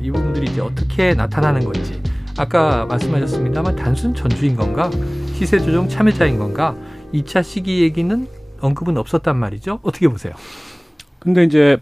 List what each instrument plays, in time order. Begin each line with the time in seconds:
Already playing: upright bass C#2
0.13 upright piano F3 A#3 D#4 A#4, kick, closed hi-hat
0.35 closed hi-hat
0.46 upright bass C2, snare, closed hi-hat
0.78 kick, closed hi-hat
1.00 closed hi-hat
1.10 upright bass G#1, kick, closed hi-hat
1.31 closed hi-hat
1.41 upright piano F3 A#3 D#4 G4, closed hi-hat
1.61 closed hi-hat
1.74 upright bass G1, snare, closed hi-hat
1.93 closed hi-hat
2.05 kick, closed hi-hat
2.27 closed hi-hat
2.36 upright bass A#1, closed hi-hat
2.58 upright piano G4 C5
2.69 upright piano F4 A#4, kick, closed hi-hat
2.90 upright piano D#4 G#4, closed hi-hat
3.01 upright bass C2, upright piano C4 G4, snare, closed hi-hat
3.22 upright piano A#3 D#4
3.32 upright bass C#2, upright piano F3 A#3 D#4 G4, closed hi-hat
3.55 closed hi-hat
3.65 kick, closed hi-hat
3.86 closed hi-hat
3.97 closed hi-hat
4.17 closed hi-hat
4.30 upright bass D#2, snare, closed hi-hat
4.49 closed hi-hat
4.60 upright piano F3 A#3 D#4 F4, kick, closed hi-hat
4.84 closed hi-hat
4.92 upright bass C#2, kick, closed hi-hat
5.13 closed hi-hat
5.28 closed hi-hat
5.47 closed hi-hat
5.56 upright bass C2, upright piano E3 A3 D4 G4, closed hi-hat
5.91 closed hi-hat
6.11 snare, closed hi-hat
6.19 upright bass G#1, upright piano F3 A#3 D#4, kick
6.23 upright piano G4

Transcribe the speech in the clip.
이 부분들이 이제 어떻게 나타나는 건지 아까 말씀하셨습니다만 단순 전주인 건가 시세 조정 참여자인 건가 2차 시기 얘기는 언급은 없었단 말이죠. 어떻게 보세요? 근데 이제